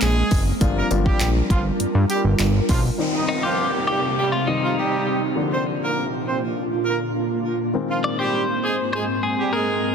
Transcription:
0.00 0.23 A#1 medium
0.00 0.59 G#3 medium
0.00 0.44 G#3 medium
0.00 0.57 A#3 medium
0.00 0.59 C4 loud
0.00 0.43 G#4 medium
0.00 clap loud
0.00 closed hi-hat loud
0.00 tambourine medium
0.31 0.53 F#1 medium
0.31 kick loud
0.31 open hi-hat medium
0.31 tambourine soft
0.61 0.82 G1 loud
0.61 0.84 F3 medium
0.61 0.84 G3 medium
0.61 2.96 G3 medium
0.61 0.84 A#3 medium
0.61 2.96 D4 medium
0.61 0.84 D4 medium
0.61 2.96 F4 medium
0.61 0.84 F4 medium
0.61 2.96 A#4 medium
0.61 kick loud
0.61 closed hi-hat loud
0.61 tambourine medium
0.76 0.88 A#3 medium
0.76 0.87 A#4 medium
0.91 1.12 G1 loud
0.91 1.82 F3 medium
0.91 1.82 G3 medium
0.91 1.82 A#3 medium
0.91 1.82 D4 medium
0.91 1.82 F4 medium
0.91 closed hi-hat medium
0.91 tambourine medium
1.06 1.29 G3 medium
1.06 1.29 G4 medium
1.06 kick loud
1.20 1.42 A#1 loud
1.20 clap loud
1.20 closed hi-hat loud
1.20 tambourine medium
1.50 1.71 G1 loud
1.50 1.62 F3 medium
1.50 1.62 F4 medium
1.50 kick medium
1.50 closed hi-hat medium
1.80 1.86 G2 soft
1.80 closed hi-hat loud
1.95 2.05 G2 loud
2.09 2.21 G3 medium
2.09 2.21 G4 medium
2.09 closed hi-hat medium
2.09 tambourine medium
2.24 2.35 G1 medium
2.39 2.61 G1 medium
2.39 clap loud
2.39 closed hi-hat loud
2.39 tambourine medium
2.69 2.90 B1 loud
2.69 2.81 F3 medium
2.69 2.80 F4 medium
2.69 kick medium
2.69 open hi-hat medium
2.69 tambourine medium
2.98 5.34 C3 medium
2.98 4.44 D#3 medium
2.98 4.44 G3 medium
2.98 4.44 C4 medium
2.98 5.34 C4 medium
2.98 4.45 D#4 medium
2.98 5.34 D#4 medium
2.98 5.34 G4 medium
2.98 downlifter medium
3.13 3.25 D#4 medium
3.13 3.25 D#5 medium
3.29 3.42 D#4 medium
3.43 3.67 F3 medium
3.43 3.66 F4 medium
3.43 3.85 G4 medium
3.87 4.00 G3 medium
3.87 4.29 G4 loud
3.87 3.99 G4 medium
4.18 4.30 G3 medium
4.18 4.29 G4 medium
4.32 4.48 F4 medium
4.47 5.36 D#3 soft
4.47 5.36 G3 soft
4.47 5.37 C4 soft
4.47 5.03 D#4 medium
4.47 5.37 D#4 medium
4.62 4.74 F3 medium
4.62 4.74 F4 medium
4.77 5.19 G3 medium
4.77 5.19 G4 medium
5.36 7.72 A#2 medium
5.36 7.70 D3 medium
5.36 7.70 F3 medium
5.36 7.70 A#3 medium
5.36 9.95 A#3 medium
5.36 7.70 D4 medium
5.36 7.72 D4 medium
5.36 7.72 F4 medium
5.51 5.63 C4 medium
5.51 5.63 C5 medium
5.81 6.04 A#3 medium
5.81 6.04 A#4 medium
6.26 6.38 C4 soft
6.26 6.37 C5 medium
6.85 6.97 A#3 medium
6.85 6.96 A#4 medium
7.74 9.95 G#2 medium
7.74 9.95 D#3 medium
7.74 9.95 G#3 medium
7.74 9.95 A#3 medium
7.74 9.95 C4 medium
7.89 8.01 F3 medium
7.89 8.00 F4 medium
8.04 8.18 D5 loud
8.19 8.42 G3 medium
8.19 8.42 G4 medium
8.19 8.89 C5 medium
8.63 8.75 G#3 medium
8.63 8.75 G#4 medium
8.93 9.05 G#3 medium
8.93 9.04 G#4 medium
8.93 9.21 C5 medium
9.23 9.50 G#4 medium
9.37 9.49 G3 medium
9.37 9.49 G4 medium
9.53 9.95 G#3 medium
9.53 9.94 G#4 medium
9.53 9.94 A#4 medium

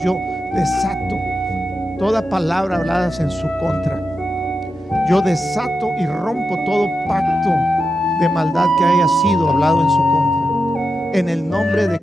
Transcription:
0.00 0.47 B1 soft
0.00 0.53 F#2 soft
0.00 0.02 D4 soft
0.00 0.41 D4 soft
0.00 0.28 F#4 soft
0.00 0.53 F#5 soft
0.28 0.52 F#4 soft
0.51 2.67 B1 soft
0.51 0.89 G5 soft
0.77 1.15 F#4 soft
0.88 1.97 F#5 medium
1.00 1.38 F#2 soft
1.26 1.63 F#4 soft
1.48 1.87 F#2 soft
1.72 2.11 C#4 soft
1.97 2.36 F#4 soft
1.97 2.06 C#5 soft
2.04 2.12 D5 soft
2.10 2.71 C#5 soft
2.22 2.61 C#4 soft
2.47 2.71 F#4 soft
2.70 4.87 B1 soft
2.70 3.08 D5 soft
2.97 3.34 F#4 soft
3.07 4.19 E5 medium
3.19 3.58 F#2 soft
3.43 3.82 F#4 soft
3.68 4.07 F#2 soft
3.92 4.32 D4 soft
4.18 4.57 F#4 soft
4.18 4.65 F#5 soft
4.43 4.81 D4 soft
4.67 4.90 F#4 soft
4.90 7.02 D2 soft
4.90 5.26 G5 medium
5.14 5.52 F#4 soft
5.24 6.32 F#5 medium
5.39 5.77 D3 soft
5.63 6.01 F#4 soft
5.86 6.24 D3 soft
6.09 6.48 D4 soft
6.33 6.72 F#4 soft
6.33 7.08 F#5 medium
6.58 6.96 D4 soft
6.80 7.05 F#4 soft
7.05 9.22 E2 soft
7.05 7.82 G5 medium
7.28 7.68 E4 soft
7.52 7.93 E3 soft
7.78 8.18 E4 soft
7.78 8.54 A5 medium
8.03 8.43 E3 soft
8.28 8.68 C#4 soft
8.53 8.92 E4 soft
8.53 9.29 B5 medium
8.77 9.16 C#4 soft
9.01 9.26 E4 soft
9.25 11.45 F#2 soft
9.25 10.77 A#5 medium
9.50 9.90 C#4 soft
9.74 10.15 C#3 soft
9.99 10.40 C#4 soft
10.24 10.64 C#3 soft
10.49 10.89 A#3 soft
10.75 11.15 C#4 soft
10.75 11.13 F#5 medium
10.98 11.39 A#3 soft
11.25 11.50 C#4 soft
11.50 11.99 G2 soft
11.50 11.89 D5 medium
11.74 11.99 E4 soft
11.88 11.99 E5 medium

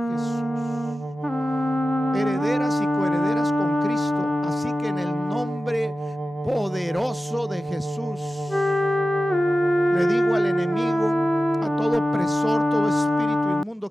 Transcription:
0.00 13.63 D3 soft
0.00 0.98 A#3 medium
1.23 1.30 D4 soft
1.29 2.42 C4 medium
2.41 5.56 D4 medium
8.49 9.35 G4 medium
9.33 10.65 F4 medium
10.65 10.75 F4 soft
10.74 11.57 E4 medium
11.57 11.67 E4 soft
11.66 13.63 D4 medium

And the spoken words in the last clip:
Jesús. Herederas y coherederas con Cristo. Así que en el nombre poderoso de Jesús, le digo al enemigo, a todo opresor, todo espíritu inmundo